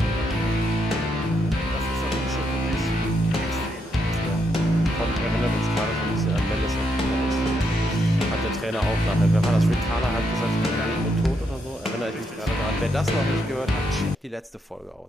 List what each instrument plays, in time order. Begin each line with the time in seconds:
0.00 fingered electric bass C2, distorted electric guitar C3 G3 C4, kick, open hi-hat
0.30 fingered electric bass A1, distorted electric guitar A2 E3 A3, kick, open hi-hat
0.61 open hi-hat
0.91 fingered electric bass D2, distorted electric guitar D3 A3 D4, snare, open hi-hat
1.22 fingered electric bass A1, distorted electric guitar A2 E3, open hi-hat
1.52 fingered electric bass C2, distorted electric guitar C3 G3 C4, kick, open hi-hat
1.82 open hi-hat
2.12 snare, open hi-hat
2.42 open hi-hat
2.73 fingered electric bass A1, distorted electric guitar A2 E3 A3, kick, open hi-hat
3.03 fingered electric bass A1, distorted electric guitar A2 E3, open hi-hat
3.34 fingered electric bass C2, distorted electric guitar C3 G3 C4, snare, open hi-hat
3.64 muted distorted electric guitar stroke, muted fingered electric bass stroke, open hi-hat
3.94 fingered electric bass A1, distorted electric guitar A2 E3 A3, kick, open hi-hat
4.24 fingered electric bass A1, distorted electric guitar A2 E3, open hi-hat
4.54 fingered electric bass A1, distorted electric guitar A2 E3, snare, open hi-hat
4.86 fingered electric bass C2, distorted electric guitar C3 G3 C4, kick, open hi-hat
5.16 fingered electric bass A1, distorted electric guitar A2 E3 A3, kick, open hi-hat
5.46 open hi-hat
5.77 fingered electric bass D2, distorted electric guitar D3 A3 D4, snare, open hi-hat
6.07 fingered electric bass A1, distorted electric guitar A2 E3, open hi-hat
6.38 fingered electric bass C2, distorted electric guitar C3 G3 C4, kick, open hi-hat
6.69 open hi-hat
6.99 snare, open hi-hat
7.30 snare
7.46 snare
7.61 fingered electric bass A1, distorted electric guitar A2 E3 A3, kick, crash
7.91 fingered electric bass A1, distorted electric guitar A2 E3, open hi-hat
8.21 fingered electric bass C2, distorted electric guitar C3 G3 C4, snare, open hi-hat
8.52 muted distorted electric guitar stroke, muted fingered electric bass stroke, open hi-hat
8.82 fingered electric bass A1, distorted electric guitar A2 E3 A3, kick, open hi-hat
9.12 fingered electric bass A1, distorted electric guitar A2 E3, open hi-hat
9.43 fingered electric bass A1, distorted electric guitar A2 E3, snare, open hi-hat
9.73 fingered electric bass C2, distorted electric guitar C3 G3 C4, kick, open hi-hat
10.02 fingered electric bass A1, distorted electric guitar A2 E3 A3, kick, open hi-hat
10.34 open hi-hat
10.64 fingered electric bass D2, distorted electric guitar D3 A3 D4, snare, open hi-hat
10.93 fingered electric bass A1, distorted electric guitar A2 E3, open hi-hat
11.25 kick, open hi-hat
11.55 open hi-hat
11.86 snare, open hi-hat
12.16 open hi-hat
12.47 fingered electric bass G1, distorted electric guitar G2 D3 G3, kick, open hi-hat
12.77 fingered electric bass G1, distorted electric guitar G2 D3, open hi-hat
13.08 fingered electric bass A1, distorted electric guitar A2 E3 A3, snare, open hi-hat
13.38 muted distorted electric guitar stroke, muted fingered electric bass stroke, open hi-hat
13.69 fingered electric bass G1, distorted electric guitar G2 D3 G3, kick, open hi-hat
13.98 fingered electric bass G1, distorted electric guitar G2 D3, open hi-hat